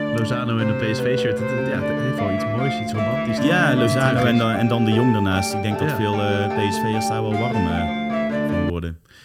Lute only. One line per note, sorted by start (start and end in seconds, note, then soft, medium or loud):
0.00 0.33 D3 medium
0.59 0.99 C3 medium
0.98 1.16 B2 medium
1.17 1.38 B2 medium
1.37 1.56 C3 medium
1.57 1.77 C3 medium
1.77 1.96 D3 medium
1.97 2.17 D3 medium
2.17 2.37 E3 medium
2.38 2.58 E3 medium
2.58 2.85 F3 medium
2.94 3.14 E3 medium
3.15 3.36 E3 medium
3.37 3.54 D3 medium
3.55 3.75 D3 medium
3.76 4.16 E3 medium
4.16 4.32 F3 medium
4.33 4.52 F3 medium
4.53 4.94 G3 medium
4.92 5.20 A3 medium
5.31 5.49 G3 medium
5.50 5.72 G3 medium
5.71 5.92 A3 medium
5.93 6.13 A3 medium
6.13 6.31 G3 medium
6.32 6.52 G3 medium
6.50 6.69 A3 medium
6.73 6.93 A3 medium
6.93 7.10 G3 medium
7.31 7.51 F3 medium
7.51 7.71 A3 medium
7.69 7.87 F3 medium
7.88 8.09 F3 medium
8.10 8.29 E3 medium
8.29 8.47 D3 medium
8.49 8.67 D3 medium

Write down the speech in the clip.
Lozano in een PSV-shirt. Ja, het heeft wel iets moois, iets romantisch, toch? Ja, Lozano en dan, en dan de Jong daarnaast. Ik denk dat Ja. veel eh, PSV'ers daar wel warm eh, van worden.